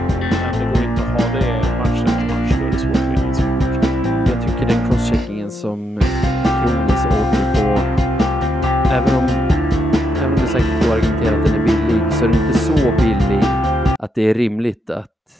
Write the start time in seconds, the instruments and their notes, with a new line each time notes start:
Already playing: clean electric guitar F2 C3 F3 C4
0.08 picked electric bass F1, clean electric guitar F3 G3 A3 C4, kick, closed hi-hat
0.21 clean electric guitar A3
0.30 picked electric bass F1, clean electric guitar F2 C3 F3 A3 C4, snare, closed hi-hat
0.53 picked electric bass A1, clean electric guitar F3 A3 C4, closed hi-hat
0.75 picked electric bass A#1, clean electric guitar A#2 F3 A#3 D4, kick, closed hi-hat
0.96 clean electric guitar F3 A#3 D4, kick, closed hi-hat
1.08 picked electric bass A#1
1.18 picked electric bass A#1, clean electric guitar A#2 F3 A#3 D4, snare, closed hi-hat
1.41 picked electric bass A#1, clean electric guitar F3 A#3 D4, kick, closed hi-hat
1.62 picked electric bass A#1, clean electric guitar A#2 F3 A#3 D4, kick, closed hi-hat
1.83 picked electric bass A#1, clean electric guitar F3 A#3 D4, kick, closed hi-hat
2.06 picked electric bass A#1, clean electric guitar A#2 F3 A#3 C4 D4, snare, closed hi-hat
2.18 clean electric guitar D4
2.28 picked electric bass A#1, clean electric guitar F3 A#3 D4, closed hi-hat
2.50 picked electric bass C2, clean electric guitar C3 G3 C4 E4, kick, closed hi-hat
2.71 clean electric guitar G3 C4 E4, kick, closed hi-hat
2.83 picked electric bass C2
2.93 picked electric bass C2, clean electric guitar C3 G3 C4 E4, snare, closed hi-hat
3.15 picked electric bass C2, clean electric guitar G3 C4 E4, kick, closed hi-hat
3.38 picked electric bass C2, clean electric guitar C3 G3 C4 E4, kick, closed hi-hat
3.60 picked electric bass C2, clean electric guitar G3 C4 E4, kick, closed hi-hat
3.82 picked electric bass C2, clean electric guitar C3 G3 C4 E4, snare, closed hi-hat
4.03 picked electric bass A1, clean electric guitar G3 C4 E4, closed hi-hat
4.26 picked electric bass A#1, clean electric guitar A#2 D3 F3 A#3 D4, kick, closed hi-hat
4.47 clean electric guitar F3 A#3 D4, kick, closed hi-hat
4.59 picked electric bass A#1
4.69 picked electric bass A#1, clean electric guitar A#2 D3 F3 A#3 D4, snare, closed hi-hat
4.91 picked electric bass A#1, clean electric guitar F3 A#3 D4, kick, closed hi-hat
5.13 kick, crash
6.01 picked electric bass C2, clean electric guitar C3 F3 C4 F4 G4, kick, crash
6.22 picked electric bass C2, clean electric guitar C4 F4 G4, kick, hi-hat pedal, open hi-hat
6.44 picked electric bass C2, clean electric guitar F3 C4 F4 G4, snare, hi-hat pedal, open hi-hat
6.66 picked electric bass D2, clean electric guitar C4 F4 G4, hi-hat pedal, open hi-hat
6.88 picked electric bass C2, clean electric guitar C3 F3 C4 F4 G4, kick, hi-hat pedal, open hi-hat
7.10 picked electric bass C2, clean electric guitar C4 F4 G4, kick, hi-hat pedal, open hi-hat
7.32 picked electric bass C2, clean electric guitar F3 C4 F4 G4, snare, hi-hat pedal, open hi-hat
7.54 picked electric bass C2, clean electric guitar C4 F4 G4, kick, hi-hat pedal, open hi-hat
7.75 picked electric bass C2, clean electric guitar C3 F3 C4 F4 G4, hi-hat pedal, open hi-hat
7.97 picked electric bass C2, clean electric guitar C4 F4 G4, kick, hi-hat pedal, open hi-hat
8.18 picked electric bass C2, clean electric guitar F3 C4 F4 G4, snare, hi-hat pedal, open hi-hat
8.40 picked electric bass D2, clean electric guitar C4 F4 G4, hi-hat pedal, open hi-hat
8.62 picked electric bass C2, clean electric guitar C3 F3 C4 F4 G4, hi-hat pedal, open hi-hat
8.83 picked electric bass C2, clean electric guitar C4 F4 G4, kick, hi-hat pedal, open hi-hat
9.06 picked electric bass C2, clean electric guitar F3 C4 F4 G4, snare, hi-hat pedal, open hi-hat
9.27 picked electric bass C2, clean electric guitar C4 F4 G4, hi-hat pedal, open hi-hat
9.49 picked electric bass D2, clean electric guitar D3 F3 A3 E4, kick, hi-hat pedal, open hi-hat
9.71 picked electric bass D2, clean electric guitar F3 A3 E4, kick, hi-hat pedal, open hi-hat
9.93 picked electric bass D2, clean electric guitar D3 F3 A3 E4, snare, hi-hat pedal, open hi-hat
10.15 picked electric bass E2, clean electric guitar F3 A3 E4, hi-hat pedal, open hi-hat
10.37 picked electric bass D2, clean electric guitar D3 F3 A3 D4 E4, kick, hi-hat pedal, open hi-hat
10.48 clean electric guitar E4
10.59 picked electric bass D2, clean electric guitar F3 A3 E4, kick, hi-hat pedal, open hi-hat
10.80 picked electric bass D2, clean electric guitar D3 F3 A3 E4, snare, hi-hat pedal, open hi-hat
11.02 picked electric bass D2, clean electric guitar F3 A3 E4, kick, hi-hat pedal, open hi-hat
11.24 picked electric bass D2, clean electric guitar D3 F3 A3 E4, hi-hat pedal, open hi-hat
11.46 picked electric bass D2, clean electric guitar F3 A3 E4, kick, hi-hat pedal, open hi-hat
11.67 picked electric bass D2, clean electric guitar D3 F3 A3 E4, snare, hi-hat pedal, open hi-hat
11.89 picked electric bass E2, clean electric guitar F3 A3 E4, hi-hat pedal, open hi-hat
12.11 picked electric bass D2, clean electric guitar D3 F3 A3 E4, hi-hat pedal, open hi-hat
12.33 picked electric bass D2, clean electric guitar F3 A3 E4, kick, hi-hat pedal, open hi-hat
12.54 picked electric bass D2, clean electric guitar D3 F3 A3 E4, snare, hi-hat pedal, open hi-hat
12.76 picked electric bass D2, clean electric guitar F3 A3 E4, kick, hi-hat pedal, open hi-hat
12.98 picked electric bass C2, clean electric guitar C3 F3 C4 F4 G4, kick, hi-hat pedal, open hi-hat
13.20 picked electric bass C2, clean electric guitar C4 F4 G4, kick, hi-hat pedal, open hi-hat
13.42 picked electric bass C2, clean electric guitar F3 C4 F4 G4, snare, hi-hat pedal, open hi-hat
13.63 picked electric bass D2, clean electric guitar C4 F4 G4, hi-hat pedal, open hi-hat
13.85 picked electric bass C2, clean electric guitar C3 F3 C4 F4 G4, kick, hi-hat pedal, open hi-hat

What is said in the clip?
men det går ju inte att ha det match efter match. Då är det svårt att vinna ishockeymatcher. jag tycker den crosscheckingen som Kronis åker på, även om, även om det säkert går att argumentera att den är billig, så är den inte så billig att det är rimligt att,